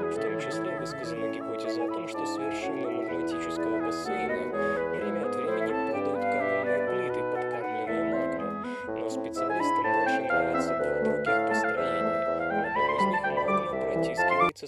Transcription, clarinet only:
0.00 0.17 G#4 medium
0.16 0.66 A4 medium
1.18 1.43 E4 soft
1.42 1.68 A4 soft
1.67 1.93 E4 soft
1.91 2.15 A4 soft
2.16 2.41 D4 soft
2.39 2.62 E4 soft
2.63 2.88 C#4 soft
2.86 3.09 E4 soft
3.10 3.36 G#4 soft
3.34 3.60 E4 soft
3.58 3.82 G#4 soft
3.81 4.05 E4 soft
4.05 4.30 A3 soft
4.29 4.52 B3 soft
4.53 4.78 G#3 soft
4.76 5.00 B3 soft
5.00 5.25 G#3 soft
5.24 5.46 B3 soft
5.47 5.72 A3 soft
5.70 5.94 C4 soft
5.94 6.18 D4 soft
6.17 6.42 B3 soft
6.41 6.66 D4 soft
6.64 6.87 B3 soft
6.87 7.14 F#4 soft
7.12 7.39 D#4 soft
7.37 7.64 F#4 soft
7.62 7.87 D#4 soft
7.89 8.15 A3 soft
8.14 8.38 C4 soft
8.38 8.61 G#3 soft
8.64 8.75 B3 medium
8.89 9.80 E4 medium
9.84 10.77 C5 medium
10.79 11.26 B4 medium
11.26 11.78 A4 medium
11.77 12.51 C5 medium
12.76 13.68 D5 medium
13.72 14.18 E5 medium
14.19 14.49 F5 medium

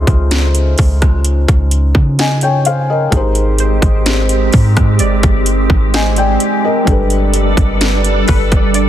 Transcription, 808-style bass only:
0.07 0.75 C#2 loud
0.79 1.46 C#2 loud
1.49 1.94 C#2 loud
1.95 3.08 C#3 loud
3.12 3.80 G#1 loud
3.82 4.50 G#1 loud
4.54 5.01 G#2 loud
5.00 5.22 G1 loud
5.23 5.68 G1 loud
5.70 6.38 G#1 loud
6.87 7.55 G1 loud
7.57 8.25 G1 loud
8.29 8.89 G1 loud

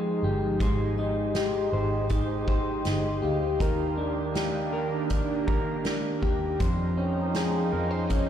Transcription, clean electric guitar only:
0.00 0.61 F2 medium
0.00 0.61 G#3 medium
0.00 0.24 G4 medium
0.00 0.61 C5 medium
0.24 1.36 G4 medium
0.61 3.60 G#3 medium
0.61 1.72 C5 medium
0.99 2.10 D#4 medium
1.36 3.22 G4 medium
1.73 2.47 C5 medium
2.10 2.85 D#4 medium
2.48 3.61 C5 medium
2.85 3.97 D#4 medium
3.22 4.35 G4 soft
3.60 6.61 D#3 medium
3.60 4.72 A#4 medium
3.97 5.09 D4 medium
4.35 6.21 G4 medium
4.73 5.46 A#4 medium
5.10 5.84 D4 medium
5.47 6.60 A#4 medium
5.85 6.68 D4 medium
6.22 6.68 G4 medium
6.60 8.29 F2 medium
6.60 7.72 C5 medium
6.97 8.09 C#4 medium
7.35 8.29 G#4 medium
7.72 7.91 A#4 medium
7.91 8.29 C5 medium
8.10 8.29 C#4 medium

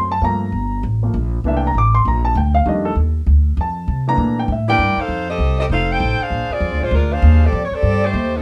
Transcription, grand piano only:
0.00 0.12 C6 medium
0.12 0.23 A5 medium
0.22 0.45 F3 medium
0.22 0.45 A3 soft
0.22 0.45 A#3 medium
0.22 0.81 A#5 medium
1.03 1.13 F3 soft
1.03 1.13 A3 soft
1.03 1.14 A#3 soft
1.45 1.67 E3 medium
1.45 1.67 A3 soft
1.45 1.68 A#3 soft
1.45 1.68 D4 medium
1.45 1.56 E5 medium
1.57 1.66 G5 medium
1.67 1.76 A#5 medium
1.78 1.95 D6 medium
1.95 2.06 C6 medium
2.08 2.25 A#5 medium
2.25 2.36 A5 medium
2.37 2.55 G5 medium
2.55 2.66 F5 medium
2.66 2.88 D#3 medium
2.66 2.88 G3 soft
2.66 2.89 A3 medium
2.66 2.89 D4 medium
2.66 2.86 D#5 medium
2.85 2.92 A4 medium
3.61 4.05 A5 medium
4.07 4.47 E3 medium
4.07 4.47 A3 medium
4.07 4.47 A#3 soft
4.07 4.48 D4 medium
4.07 4.36 A#5 loud
4.39 4.50 G5 medium
4.52 4.69 E5 medium
4.68 4.78 E3 soft
4.68 4.78 A3 soft
4.68 4.79 A#3 soft
4.68 4.79 D4 soft
4.68 4.76 G5 loud

